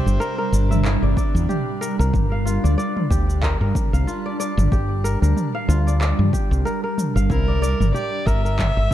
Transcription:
0.00 2.10 C3 medium
0.00 7.26 G3 medium
0.00 7.26 D4 medium
0.00 0.80 E4 medium
0.00 1.29 G4 medium
0.00 0.81 C5 medium
0.00 0.66 D5 medium
0.00 0.12 E5 medium
0.06 0.17 G1 medium
0.06 cabasa soft
0.20 0.38 A#4 loud
0.20 cabasa soft
0.38 1.66 A#4 medium
0.52 0.96 G1 medium
0.52 cabasa medium
0.71 1.74 E5 medium
0.71 mid tom medium
0.71 cabasa soft
0.84 2.38 E4 medium
0.84 clap medium
0.84 cabasa soft
1.02 1.13 G1 medium
1.02 1.16 D5 medium
1.17 2.28 D5 loud
1.17 kick loud
1.17 cabasa medium
1.35 1.45 E2 loud
1.35 cabasa soft
1.49 2.90 G4 medium
1.49 mid tom medium
1.49 cabasa soft
1.81 1.99 A#4 loud
1.81 cabasa medium
1.99 2.10 C2 loud
1.99 3.27 A#4 medium
1.99 cabasa soft
2.13 2.57 G1 loud
2.13 7.26 A5 medium
2.13 kick loud
2.13 mid tom medium
2.13 cabasa soft
2.32 3.32 F5 medium
2.45 3.97 F4 medium
2.45 cabasa medium
2.64 2.75 D2 medium
2.64 2.77 D5 medium
2.64 cabasa soft
2.78 3.88 D5 loud
2.78 cabasa soft
2.97 mid tom medium
3.10 3.54 D2 medium
3.10 4.51 G4 medium
3.10 kick loud
3.10 cabasa medium
3.30 cabasa soft
3.43 3.60 A#4 medium
3.43 kick medium
3.43 clap medium
3.43 cabasa soft
3.61 3.71 G2 medium
3.61 4.88 A#4 medium
3.75 kick loud
3.75 mid tom medium
3.75 cabasa medium
3.93 4.04 C2 medium
3.93 4.93 F5 medium
3.93 cabasa soft
4.07 5.59 F4 medium
4.07 cabasa soft
4.26 4.39 D5 medium
4.40 5.50 D5 loud
4.40 cabasa medium
4.57 4.68 G1 loud
4.57 mid tom medium
4.57 cabasa soft
4.72 5.15 G1 loud
4.72 6.13 G4 medium
4.72 kick loud
4.72 cabasa soft
5.04 5.22 A#4 loud
5.04 cabasa medium
5.22 5.33 D2 medium
5.22 6.50 A#4 medium
5.22 cabasa soft
5.37 mid tom medium
5.37 cabasa soft
5.55 6.54 F5 medium
5.68 6.12 D2 loud
5.68 7.20 F4 medium
5.68 cabasa medium
5.87 6.00 D5 medium
5.87 cabasa soft
6.01 7.12 D5 medium
6.01 clap medium
6.01 cabasa soft
6.19 6.30 G2 medium
6.19 mid tom medium
6.33 7.74 G4 medium
6.33 kick loud
6.33 cabasa medium
6.51 6.62 C2 loud
6.51 cabasa soft
6.65 6.83 A#4 loud
6.65 cabasa soft
6.84 8.11 A#4 medium
6.98 mid tom medium
6.98 cabasa medium
7.16 7.26 G1 medium
7.16 7.36 F5 medium
7.16 cabasa soft
7.29 7.73 C2 loud
7.29 8.93 C3 medium
7.29 8.93 G3 medium
7.29 8.93 D4 medium
7.29 8.86 E4 medium
7.29 7.90 A#4 loud
7.29 kick loud
7.29 cabasa soft
7.48 7.62 D5 medium
7.62 8.73 D5 loud
7.62 cabasa medium
7.80 7.91 G1 medium
7.80 mid tom medium
7.80 cabasa soft
7.94 8.93 G4 medium
7.94 8.28 D5 loud
7.94 cabasa soft
8.26 8.70 G1 loud
8.26 8.44 A#4 loud
8.26 8.93 E5 loud
8.26 kick loud
8.26 cabasa medium
8.45 8.93 A#4 medium
8.45 cabasa soft
8.59 kick medium
8.59 clap medium
8.59 mid tom medium
8.59 cabasa soft
8.77 8.88 G1 medium
8.77 8.93 E5 medium

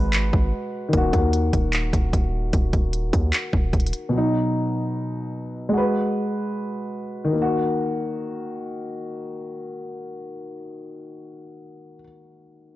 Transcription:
0.00 0.32 G#1 loud
0.00 0.88 G#3 medium
0.00 0.90 F#4 medium
0.00 0.92 B4 medium
0.13 clap loud
0.13 closed hi-hat medium
0.33 0.52 G#1 loud
0.33 kick loud
0.89 4.07 D#3 medium
0.93 1.12 D#1 loud
0.93 4.09 A#3 medium
0.93 kick loud
0.93 closed hi-hat medium
0.97 4.11 F#4 medium
1.13 1.52 D#2 loud
1.13 kick medium
1.13 closed hi-hat medium
1.33 closed hi-hat medium
1.53 1.92 D#1 loud
1.53 kick medium
1.53 closed hi-hat medium
1.73 clap loud
1.73 closed hi-hat medium
1.93 2.12 D#1 loud
1.93 kick loud
1.93 closed hi-hat medium
2.13 2.52 D#1 loud
2.13 kick medium
2.13 closed hi-hat medium
2.53 2.73 D#1 loud
2.53 kick loud
2.53 closed hi-hat medium
2.73 3.12 D#1 loud
2.73 kick medium
2.73 closed hi-hat medium
2.93 closed hi-hat medium
3.13 3.32 D#2 loud
3.13 kick medium
3.13 closed hi-hat medium
3.33 clap loud
3.33 closed hi-hat medium
3.53 3.72 D#1 loud
3.53 kick loud
3.73 3.92 D#1 loud
3.73 kick medium
3.73 closed hi-hat soft
3.80 closed hi-hat medium
3.87 closed hi-hat medium
3.93 closed hi-hat medium
4.09 5.68 B2 medium
4.13 5.70 F#3 medium
4.18 5.72 D#4 medium
5.69 7.28 G#3 medium
5.73 7.30 F#4 medium
5.78 7.32 B4 medium
7.24 11.95 D#3 medium
7.33 11.99 A#3 medium
7.42 12.04 F#4 medium

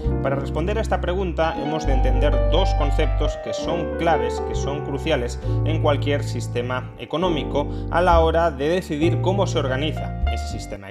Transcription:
0.00 3.61 D#3 medium
0.00 1.53 A#3 soft
0.04 1.50 C2 medium
0.04 3.65 D4 medium
0.11 3.67 F4 medium
1.43 1.63 G#5 medium
1.54 3.60 A#3 soft
1.54 3.64 C4 soft
1.54 3.65 D#4 medium
1.54 muted upright bass stroke soft
1.65 1.82 F#5 medium
1.84 3.30 G1 medium
1.90 2.16 G5 medium
2.13 2.43 A#4 medium
2.32 2.53 D5 medium
2.57 2.73 G5 medium
2.80 3.06 F5 medium
3.02 3.32 E5 medium
3.25 3.44 D#5 medium
3.35 muted upright bass stroke soft
3.47 3.62 D5 medium
3.58 7.20 D3 soft
3.58 7.21 A#3 soft
3.64 4.50 D2 medium
3.64 5.41 C4 soft
3.68 4.61 F#4 medium
3.68 3.96 C5 medium
3.92 4.22 B4 medium
4.12 4.32 A4 medium
4.37 4.53 G4 medium
4.53 5.39 C2 medium
4.63 5.45 F#4 medium
5.42 6.89 A1 medium
5.42 7.23 C4 soft
5.42 7.22 D4 soft
5.47 7.25 F#4 soft
6.94 muted upright bass stroke soft
7.20 8.09 G1 medium
7.20 10.76 F3 medium
7.20 10.76 A#3 soft
7.20 10.76 D4 soft
7.26 9.01 G4 medium
8.12 8.98 D2 medium
9.01 10.18 A#1 medium
9.01 10.76 C4 soft
9.01 10.76 F4 soft
9.01 10.76 G4 medium
9.68 9.94 D#5 medium
9.97 10.23 F5 medium
10.22 10.49 D2 medium
10.27 10.76 F5 medium
10.50 10.76 G1 medium

